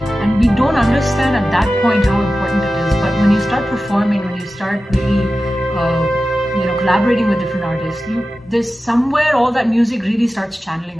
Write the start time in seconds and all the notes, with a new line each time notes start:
Already playing: G1 G2 C3 C4 E4 G4 E5 C6
0.06 A4, closed hi-hat
0.43 E1, kick, closed hi-hat
0.48 B3 D4 G4
0.81 G1 G2 B3 F4 G4 D5 F5 B5, cross-stick, closed hi-hat
1.22 closed hi-hat
1.62 B4, kick, closed hi-hat
2.03 C2 B2 C3 E4 G4 C5 E5, kick, closed hi-hat
2.07 E4 G4 C5
2.48 closed hi-hat
2.91 A1, kick, closed hi-hat
3.39 cross-stick, closed hi-hat
3.88 closed hi-hat
4.40 closed hi-hat
4.90 C2 B2 E4 G4 C5 E5, kick, crash
4.95 G4 C5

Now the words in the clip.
and we don't understand at that point how important it is but when you start performing when you start really uh, you know collaborating with different artists you there's somewhere all that music really starts channeling